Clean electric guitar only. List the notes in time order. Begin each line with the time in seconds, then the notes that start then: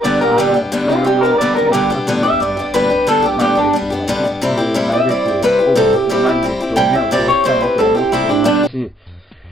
0.03 D5
0.21 A#4
0.38 G4
0.88 F4
1.06 G4
1.21 A#4
1.38 D5
1.55 A#4
1.72 G4
2.23 E5
2.40 D5
2.74 B4
3.09 A4
3.25 G4
3.42 G4
3.58 D4
4.93 E5
5.10 D5
5.44 B4
5.77 A4
5.95 G4
6.12 G4
6.29 E4
6.77 G5
6.96 E5
7.13 D5
7.28 C#5
7.46 C5
7.62 B4
7.79 A4
7.96 G4
8.13 E4
8.29 D4
8.46 D4